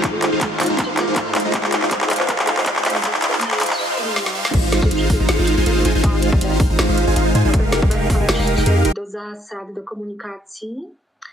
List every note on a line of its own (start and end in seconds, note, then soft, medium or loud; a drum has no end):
0.04 0.30 G#3 medium
0.04 0.30 F4 medium
0.04 0.30 C5 medium
0.04 kick loud
0.04 clap medium
0.04 closed hi-hat medium
0.22 clap medium
0.22 closed hi-hat medium
0.32 0.40 G#1 medium
0.32 0.39 G#3 medium
0.32 0.39 D#4 medium
0.32 0.39 F4 medium
0.32 0.39 C5 medium
0.32 0.39 F5 medium
0.41 0.57 G#3 medium
0.41 0.57 D#4 medium
0.41 0.57 F4 medium
0.41 0.57 F5 medium
0.41 kick loud
0.41 clap medium
0.41 closed hi-hat medium
0.60 0.68 G#1 loud
0.60 0.68 G#3 medium
0.60 0.67 D#4 medium
0.60 0.67 F4 medium
0.60 0.68 C5 medium
0.60 0.68 F5 loud
0.60 clap medium
0.60 closed hi-hat medium
0.60 open hi-hat medium
0.66 0.77 G#1 loud
0.66 0.77 G#3 medium
0.66 0.77 D#4 medium
0.66 0.77 F4 medium
0.66 0.77 C5 medium
0.66 0.77 A#5 medium
0.66 closed hi-hat medium
0.78 1.05 D#4 medium
0.78 1.05 F4 medium
0.78 1.05 C5 medium
0.78 1.05 F5 medium
0.78 kick loud
0.78 clap medium
0.78 closed hi-hat medium
0.97 clap medium
0.97 closed hi-hat medium
1.07 1.14 G#1 loud
1.07 1.14 G#3 medium
1.07 1.14 D#4 medium
1.07 1.14 F4 medium
1.07 1.14 C5 medium
1.07 1.14 F5 medium
1.16 1.36 G#2 loud
1.16 1.32 G#3 medium
1.16 1.32 D#4 medium
1.16 1.32 F4 medium
1.16 1.32 C5 medium
1.16 1.32 F5 medium
1.16 kick medium
1.16 clap medium
1.16 closed hi-hat medium
1.35 1.43 G#1 loud
1.35 1.43 G#3 medium
1.35 1.43 D#4 medium
1.35 1.43 F4 medium
1.35 1.43 C5 medium
1.35 1.43 F5 loud
1.35 clap loud
1.35 closed hi-hat medium
1.40 closed hi-hat medium
1.45 1.52 F1 loud
1.45 1.52 G#3 medium
1.45 1.52 D#4 medium
1.45 1.52 F4 medium
1.45 1.52 C5 medium
1.45 1.52 A#5 medium
1.53 1.80 F1 loud
1.53 kick loud
1.53 clap medium
1.53 closed hi-hat medium
1.64 clap medium
1.72 clap medium
1.72 closed hi-hat medium
1.82 1.89 F1 medium
1.82 1.89 G#3 medium
1.82 1.89 D#4 medium
1.82 1.89 F4 medium
1.82 1.89 C5 medium
1.82 1.89 F5 medium
1.82 clap medium
1.91 2.18 G#3 medium
1.91 2.18 D#4 medium
1.91 2.18 F4 medium
1.91 2.18 C5 medium
1.91 2.18 F5 medium
1.91 kick medium
1.91 clap loud
1.91 closed hi-hat medium
2.01 clap medium
2.10 clap loud
2.10 closed hi-hat medium
2.10 open hi-hat loud
2.16 2.27 F1 loud
2.16 clap medium
2.16 closed hi-hat medium
2.20 2.27 G#3 medium
2.20 2.27 D#4 medium
2.20 2.27 F4 medium
2.20 2.27 C5 medium
2.20 2.27 F5 medium
2.29 2.55 F1 loud
2.29 2.55 G#3 medium
2.29 2.55 D#4 medium
2.29 2.55 F4 medium
2.29 2.55 C5 medium
2.29 2.55 F5 medium
2.29 kick loud
2.29 clap medium
2.29 closed hi-hat medium
2.39 clap medium
2.47 clap medium
2.47 closed hi-hat medium
2.57 2.68 F1 loud
2.57 2.64 G#3 medium
2.57 2.64 D#4 medium
2.57 2.64 F4 medium
2.57 2.64 C5 medium
2.57 2.64 F5 medium
2.57 clap medium
2.66 2.93 F2 loud
2.66 kick loud
2.66 clap loud
2.66 closed hi-hat medium
2.76 clap medium
2.85 clap loud
2.85 closed hi-hat medium
2.90 closed hi-hat medium
2.95 3.02 F2 loud
2.95 3.02 G#3 medium
2.95 3.02 D#4 medium
2.95 3.02 F4 medium
2.95 3.02 C5 medium
2.95 3.02 F5 medium
2.95 clap medium
3.03 3.21 A#1 medium
3.03 3.21 G#3 medium
3.03 3.21 D#4 medium
3.03 3.21 F4 medium
3.03 3.21 C5 medium
3.03 3.21 F5 medium
3.03 kick loud
3.03 clap loud
3.03 closed hi-hat medium
3.14 clap medium
3.22 3.40 A#1 loud
3.22 3.40 G#3 medium
3.22 3.40 D#4 medium
3.22 3.40 F4 medium
3.22 3.40 C5 medium
3.22 3.40 F5 medium
3.22 clap loud
3.22 closed hi-hat medium
3.32 clap medium
3.41 3.58 A#1 loud
3.41 3.59 G#3 medium
3.41 3.59 D#4 medium
3.41 3.59 F4 medium
3.41 3.59 F5 medium
3.41 kick loud
3.41 clap loud
3.41 closed hi-hat medium
3.51 clap medium
3.60 3.77 A#1 loud
3.60 3.77 G#3 medium
3.60 3.77 D#4 medium
3.60 3.77 F4 medium
3.60 3.77 C5 medium
3.60 3.77 F5 loud
3.60 clap loud
3.60 closed hi-hat medium
3.60 open hi-hat medium
3.66 clap medium
3.66 closed hi-hat medium
3.79 3.96 G#3 medium
3.79 3.96 D#4 medium
3.79 3.96 F4 medium
3.79 3.96 C5 medium
3.79 3.96 F5 loud
3.97 4.15 G#3 medium
3.97 4.15 D#4 medium
3.97 4.15 F4 medium
3.97 4.15 C5 medium
3.97 4.15 F5 loud
4.16 4.34 G#3 medium
4.16 4.34 D#4 medium
4.16 4.34 F4 medium
4.16 4.34 C5 medium
4.16 4.34 F5 loud
4.16 snare medium
4.26 snare medium
4.35 4.52 G#3 medium
4.35 4.52 D#4 medium
4.35 4.52 F4 medium
4.35 4.52 C5 medium
4.35 4.52 F5 loud
4.45 snare medium
4.54 4.81 G#1 loud
4.54 4.80 G#3 medium
4.54 4.80 D#4 medium
4.54 4.80 F4 medium
4.54 4.80 C5 medium
4.54 kick loud
4.54 closed hi-hat medium
4.54 crash loud
4.72 snare medium
4.72 closed hi-hat medium
4.82 4.89 G#1 loud
4.82 4.89 G#3 medium
4.82 4.89 D#4 medium
4.82 4.89 F4 medium
4.82 4.89 C5 medium
4.82 4.89 F5 medium
4.82 kick loud
4.91 5.08 G#1 loud
4.91 5.08 G#3 medium
4.91 5.08 D#4 medium
4.91 5.07 F4 medium
4.91 5.08 C5 medium
4.91 5.07 F5 medium
4.91 closed hi-hat medium
5.10 5.18 G#1 loud
5.10 5.18 G#3 medium
5.10 5.18 D#4 medium
5.10 5.18 C5 medium
5.10 kick medium
5.10 open hi-hat medium
5.20 5.27 G#1 loud
5.20 5.27 G#3 medium
5.20 5.27 D#4 medium
5.20 5.27 F4 medium
5.20 5.27 C5 medium
5.20 5.27 A#5 medium
5.29 5.37 G#1 loud
5.29 5.37 G#3 medium
5.29 5.37 D#4 medium
5.29 5.37 F4 medium
5.29 5.37 C5 medium
5.29 5.37 F5 medium
5.29 snare loud
5.29 closed hi-hat medium
5.39 5.56 G#1 loud
5.39 5.55 G#3 medium
5.39 5.55 D#4 medium
5.39 5.55 F4 medium
5.39 5.55 C5 medium
5.39 5.55 F5 medium
5.47 closed hi-hat medium
5.57 5.65 G#1 loud
5.57 5.64 G#3 medium
5.57 5.64 D#4 medium
5.57 5.64 F4 medium
5.57 5.64 C5 medium
5.57 5.64 G#5 medium
5.66 5.83 G#1 loud
5.66 5.83 G#3 medium
5.66 5.83 D#4 medium
5.66 5.83 F4 medium
5.66 5.83 C5 medium
5.66 5.83 F5 medium
5.66 closed hi-hat medium
5.85 5.93 G#1 loud
5.85 5.93 G#3 medium
5.85 5.93 D#4 medium
5.85 5.93 F4 medium
5.85 5.93 C5 medium
5.85 5.93 G#5 loud
5.85 closed hi-hat medium
5.95 6.02 G#1 loud
5.95 6.02 G#3 medium
5.95 6.02 D#4 medium
5.95 6.02 F4 medium
5.95 6.02 C5 medium
5.95 6.02 G#5 medium
6.04 6.31 G#1 loud
6.04 6.30 G#3 medium
6.04 6.30 D#4 medium
6.04 6.30 F4 medium
6.04 6.30 C5 medium
6.04 6.30 F5 medium
6.04 kick loud
6.04 closed hi-hat medium
6.22 closed hi-hat medium
6.32 kick loud
6.41 6.58 G#1 loud
6.41 6.58 G#3 medium
6.41 6.58 D#4 medium
6.41 6.58 F4 medium
6.41 6.58 C5 medium
6.41 6.58 F5 medium
6.41 closed hi-hat medium
6.60 6.68 G#3 medium
6.60 6.68 F4 medium
6.60 6.68 C5 medium
6.60 6.68 F5 loud
6.60 kick loud
6.60 open hi-hat medium
6.70 6.77 G#1 loud
6.70 6.77 G#3 medium
6.70 6.77 D#4 medium
6.70 6.77 F4 medium
6.70 6.77 C5 medium
6.70 6.77 A#5 loud
6.79 6.87 G#1 loud
6.79 6.87 G#3 medium
6.79 6.87 D#4 medium
6.79 6.87 F4 medium
6.79 6.87 C5 medium
6.79 6.87 F5 medium
6.79 snare loud
6.79 closed hi-hat medium
6.89 7.05 G#1 loud
6.89 7.05 G#3 medium
6.89 7.05 D#4 medium
6.89 7.05 F4 medium
6.89 7.05 C5 medium
6.89 7.05 F5 medium
6.98 closed hi-hat medium
7.07 7.14 G#1 loud
7.07 7.14 G#3 medium
7.07 7.14 D#4 medium
7.07 7.14 F4 medium
7.07 7.14 C5 medium
7.07 7.14 G#5 medium
7.16 7.33 G#1 loud
7.16 7.33 G#3 medium
7.16 7.33 D#4 medium
7.16 7.33 F4 medium
7.16 7.33 C5 medium
7.16 7.33 F5 medium
7.16 closed hi-hat medium
7.35 7.43 G#2 loud
7.35 7.43 G#3 medium
7.35 7.43 D#4 medium
7.35 7.43 F4 medium
7.35 7.43 C5 medium
7.35 7.43 G#5 loud
7.35 closed hi-hat medium
7.45 7.52 G#1 loud
7.45 7.52 G#3 medium
7.45 7.52 D#4 medium
7.45 7.52 F4 medium
7.45 7.52 C5 medium
7.45 7.52 G#5 medium
7.54 7.80 G#3 medium
7.54 7.80 D#4 medium
7.54 7.80 G4 medium
7.54 7.80 A#4 medium
7.54 7.80 F5 medium
7.54 kick loud
7.54 closed hi-hat medium
7.72 snare medium
7.72 closed hi-hat medium
7.82 7.89 F1 medium
7.82 7.89 G#3 medium
7.82 7.89 D#4 medium
7.82 7.89 G4 medium
7.82 7.89 A#4 medium
7.82 7.89 F5 medium
7.82 kick loud
7.91 8.08 F1 loud
7.91 8.07 G#3 medium
7.91 8.07 D#4 medium
7.91 8.07 G4 medium
7.91 8.07 A#4 medium
7.91 8.07 F5 medium
7.91 closed hi-hat medium
8.10 8.18 F1 medium
8.10 8.18 G#3 medium
8.10 8.18 D#4 medium
8.10 8.18 G4 medium
8.10 8.18 A#4 medium
8.10 8.18 F5 loud
8.10 kick medium
8.10 open hi-hat medium
8.20 8.27 F1 loud
8.20 8.27 G#3 medium
8.20 8.27 D#4 medium
8.20 8.27 G4 medium
8.20 8.27 A#4 medium
8.20 8.27 G#5 loud
8.29 8.37 F1 loud
8.29 8.37 G#3 medium
8.29 8.37 D#4 medium
8.29 8.37 G4 medium
8.29 8.37 A#4 medium
8.29 8.37 F5 loud
8.29 snare loud
8.29 closed hi-hat medium
8.39 8.56 F1 loud
8.39 8.55 G#3 medium
8.39 8.55 D#4 medium
8.39 8.55 G4 medium
8.39 8.55 A#4 medium
8.39 8.55 F5 medium
8.47 closed hi-hat medium
8.57 8.65 F1 loud
8.57 8.64 G#3 medium
8.57 8.64 D#4 medium
8.57 8.64 G4 medium
8.57 8.64 A#4 medium
8.57 8.64 G5 medium
8.66 8.83 F2 loud
8.66 8.83 G#3 medium
8.66 8.83 D#4 medium
8.66 8.83 G4 medium
8.66 8.83 A#4 medium
8.66 8.83 F5 medium
8.66 closed hi-hat medium
8.85 8.93 F1 loud
8.85 8.93 G#3 medium
8.85 8.93 D#4 medium
8.85 8.93 G4 medium
8.85 8.93 A#4 medium
8.85 8.93 G5 loud
8.85 closed hi-hat medium